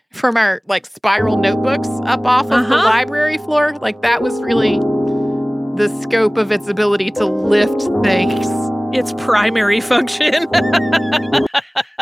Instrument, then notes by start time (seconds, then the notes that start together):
upright piano
1.18 G#2 A#3
1.25 C4 D#4
1.31 G4
4.05 A#4
4.20 C4 G#4
4.47 A#3 G4
4.55 C#3 G#3
4.61 C4 D#4
4.67 F4 G4
7.16 D#4 C5
7.44 C#4 A#4
7.59 C4 G#4
7.86 G#3 F4
7.94 G#2 A#3
8.01 C4 D#4
8.08 G4
10.51 G#2 A#3 C4
10.56 D#4 G4
11.32 C#3 G#3
11.37 C3 D#4
11.43 F4